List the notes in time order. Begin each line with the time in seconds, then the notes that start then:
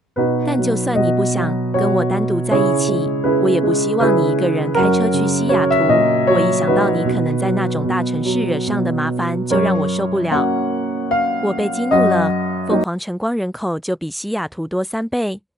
0.16 B2 D#4 F#4 B4
0.58 F#3
0.95 B2 F#4 D#5
1.36 F#3
1.74 B2 F#4 C#5
2.51 C#3 E4 G#4 C#5
2.88 G#3
3.24 C#3 E4 G#4 B4
3.63 G#3
4.00 C#3 E4 G#4 B4
4.75 F#2 C#4 F#4 A#4
5.13 C#3
5.49 F#3 C#5
5.71 E5
5.89 A#2 D#5
6.27 F#3 C#5
6.67 D#4 F#4 B4
7.05 B2
7.44 F#3
7.84 B2
8.24 F#3
8.67 B2
9.50 F#2 A#4 C#5
10.31 A#3 C#4 F#4 F#5
11.11 F5
11.91 F#2 F#4 D#5
12.69 F#3 A#3 D#4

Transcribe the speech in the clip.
但就算你不想跟我单独在一起，我也不希望你一个人开车去西雅图。我一想到你可能在那种大城市惹上的麻烦，就让我受不了。我被激怒了。凤凰城光人口就比西雅图多三倍。